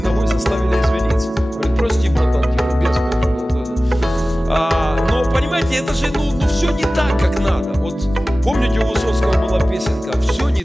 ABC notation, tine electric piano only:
X:1
M:4/4
L:1/16
Q:"Swing 16ths" 1/4=113
K:Alyd
V:1 name="Tine electric piano"
[A,EFc]3 [A,EFc]2 [A,EFc]6- [A,EFc] z4 | [B,FAd]3 [B,FAd]2 [B,FAd]6- [B,FAd] z2 [E,EGc]2- | [E,EGc]3 [E,EGc]2 [E,EG=c^c]6- [E,EG=c^c] z4 | [=G,=DEB]3 [G,DEB]2 [G,DE=d]6- [G,DEd] z4 |
[A,EFc]3 [A,EFc]2 [A,EF=d^d]6- [A,EF=d^d] z4 |]